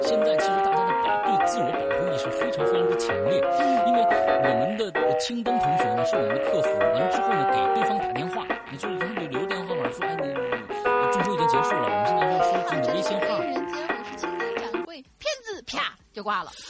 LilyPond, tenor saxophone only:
\new Staff \with { instrumentName = "Tenor saxophone" } { \clef bass \time 4/4 \key ees \minor \tempo 4 = 178 ees4 g4 bes4 aes8 g8 | f4 des2~ des8 bes,8~ | bes,4 des4 f4 f4 | des8 des8 des8 r4 dis8 r4 |
fis4. e8 des4 dis4 | fes8 ges8 g2~ g8 r8 | r1 | r1 |
ces'4. bes8 ces'4 aes4 | ges8 f4 ees2 r8 | r1 | }